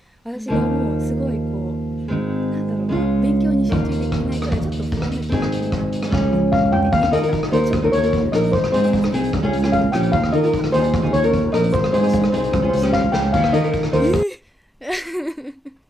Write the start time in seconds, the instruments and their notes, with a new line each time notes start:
0.48 fingered electric bass D#2, nylon-string guitar F3 A#3 D#4
2.08 fingered electric bass G#1, nylon-string guitar G#3 C4 D#4
2.89 fingered electric bass C#2, nylon-string guitar G#3 C#4 F4
3.69 fingered electric bass D#2, nylon-string guitar A#3 D#4 F4, kick, closed hi-hat
3.92 closed hi-hat
4.02 closed hi-hat
4.12 kick, cross-stick, closed hi-hat
4.32 closed hi-hat
4.42 cross-stick, closed hi-hat
4.52 kick, closed hi-hat
4.72 closed hi-hat
4.82 closed hi-hat
4.92 kick, closed hi-hat
5.02 cross-stick
5.12 closed hi-hat
5.22 closed hi-hat
5.30 fingered electric bass G#1, nylon-string guitar C4 D#4 G#4, kick, closed hi-hat
5.42 cross-stick
5.52 closed hi-hat
5.62 closed hi-hat
5.72 kick, cross-stick, closed hi-hat
5.93 closed hi-hat
6.03 cross-stick, closed hi-hat
6.10 fingered electric bass C#2, nylon-string guitar C#4 F4 G#4, kick, snare
6.33 high tom
6.52 steel pan F5, kick, mid tom
6.72 steel pan G5, floor tom
6.92 fingered electric bass D#2, steel pan F5, kick, closed hi-hat
7.03 cross-stick
7.11 fingered electric bass D#3, nylon-string guitar D#4 F4 A#4, steel pan D#5, closed hi-hat
7.21 nylon-string guitar D#4 F4 A#4, closed hi-hat
7.33 kick, closed hi-hat
7.43 cross-stick
7.52 fingered electric bass D#2, nylon-string guitar D#4 F4 A#4, steel pan C5, closed hi-hat
7.64 closed hi-hat
7.73 kick, cross-stick, closed hi-hat
7.82 fingered electric bass D#2, nylon-string guitar D#4 F4 A#4
7.92 fingered electric bass D#2, steel pan C#5, closed hi-hat
8.02 nylon-string guitar D#4 F4 A#4, closed hi-hat
8.13 kick, closed hi-hat
8.32 fingered electric bass A#1, nylon-string guitar D#4 F4 A#4, steel pan D#5, cross-stick, closed hi-hat
8.44 closed hi-hat
8.52 fingered electric bass G#1, steel pan C5, kick, closed hi-hat
8.64 cross-stick
8.72 fingered electric bass G#2, nylon-string guitar C4 D#4 G#4, steel pan C5, closed hi-hat
8.82 nylon-string guitar C4 D#4 G#4, closed hi-hat
8.93 kick, closed hi-hat
9.04 cross-stick
9.12 fingered electric bass C2, nylon-string guitar C4 D#4 G#4, closed hi-hat
9.24 closed hi-hat
9.33 fingered electric bass C#2, kick, cross-stick, closed hi-hat
9.43 fingered electric bass C#2, nylon-string guitar C#4 F4 G#4
9.53 fingered electric bass C#2, closed hi-hat
9.62 nylon-string guitar C#4 F4 G#4, cross-stick, closed hi-hat
9.72 steel pan F5, kick, closed hi-hat
9.92 fingered electric bass A#1, nylon-string guitar C#4 F4 G4, steel pan G5, cross-stick, closed hi-hat
10.03 closed hi-hat
10.12 fingered electric bass D#2, steel pan F5, kick, closed hi-hat
10.23 cross-stick
10.32 fingered electric bass D#3, nylon-string guitar D#4 F4 A#4, steel pan D#5, closed hi-hat
10.43 nylon-string guitar D#4 F4 A#4, closed hi-hat
10.53 kick, closed hi-hat
10.64 cross-stick
10.72 fingered electric bass D#2, nylon-string guitar D#4 F4 G#4, steel pan C5, closed hi-hat
10.84 closed hi-hat
10.94 kick, cross-stick, closed hi-hat
11.02 fingered electric bass D#2, nylon-string guitar D#4 F4 G#4
11.13 fingered electric bass D#2, steel pan C#5, closed hi-hat
11.23 nylon-string guitar D#4 F4 A#4, closed hi-hat
11.34 kick, closed hi-hat
11.52 fingered electric bass A#1, nylon-string guitar D#4 F4 A#4, steel pan D#5, cross-stick, closed hi-hat
11.64 closed hi-hat
11.72 fingered electric bass G#1, steel pan C5, kick, closed hi-hat
11.84 cross-stick
11.92 fingered electric bass G#2, nylon-string guitar C4 D#4 G#4, steel pan C5, closed hi-hat
12.00 nylon-string guitar C4 D#4 G#4, steel pan C5, closed hi-hat
12.07 steel pan C5
12.14 steel pan C5, kick, closed hi-hat
12.22 steel pan C5, cross-stick
12.30 nylon-string guitar C4 D#4 G#4, steel pan C5, closed hi-hat
12.34 fingered electric bass C2, steel pan C5
12.44 steel pan C5, closed hi-hat
12.53 fingered electric bass C#2, steel pan C5, kick, cross-stick, closed hi-hat
12.60 fingered electric bass C#2, nylon-string guitar C#4 F4 G#4, steel pan C5
12.68 steel pan C5
12.73 fingered electric bass C#2, steel pan C5, closed hi-hat
12.81 nylon-string guitar C#4 F4 G4, cross-stick, closed hi-hat
12.93 steel pan F5, kick, snare
13.12 fingered electric bass C#2, nylon-string guitar C#4 F4 G#4, steel pan G5, snare
13.33 fingered electric bass D#2, steel pan F5, kick, closed hi-hat, crash
13.44 cross-stick
13.52 fingered electric bass D#3, nylon-string guitar D#4 F4 A#4, steel pan D#5, closed hi-hat
13.62 nylon-string guitar D#4 F4 A#4, closed hi-hat
13.73 kick, closed hi-hat
13.83 cross-stick
13.92 fingered electric bass D#2, nylon-string guitar D#4 F4 A#4, steel pan C5, closed hi-hat
14.03 closed hi-hat
14.14 kick, cross-stick, closed hi-hat